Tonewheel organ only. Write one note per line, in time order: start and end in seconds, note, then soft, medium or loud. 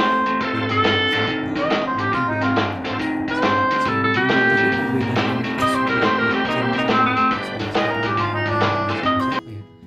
0.41 0.67 A3 medium
0.41 0.67 C4 medium
0.41 0.67 F4 medium
0.41 0.67 A4 medium
0.41 0.67 C5 medium
1.12 1.26 A3 medium
1.12 1.26 C4 medium
1.12 1.26 F4 medium
1.12 1.26 A4 medium
1.12 1.26 D5 medium
2.85 2.98 A3 medium
2.85 2.98 C4 medium
2.85 2.98 F4 medium
2.85 2.98 A4 medium
2.85 2.99 C5 medium
5.15 5.41 G3 medium
5.15 5.41 C4 medium
5.15 5.41 E4 medium
5.15 5.41 G4 medium
5.15 5.41 C5 medium
5.58 6.79 G3 medium
5.58 6.79 C4 medium
5.58 6.79 E4 medium
5.58 6.79 G4 medium
5.58 6.79 C5 medium
7.31 7.57 G3 medium
7.31 7.57 B3 medium
7.31 7.57 D4 medium
7.31 7.57 G4 medium
7.31 7.57 B4 medium
8.89 9.02 A3 medium
8.89 9.02 C4 medium
8.89 9.02 F4 medium
8.89 9.03 A4 medium
8.89 9.02 C5 medium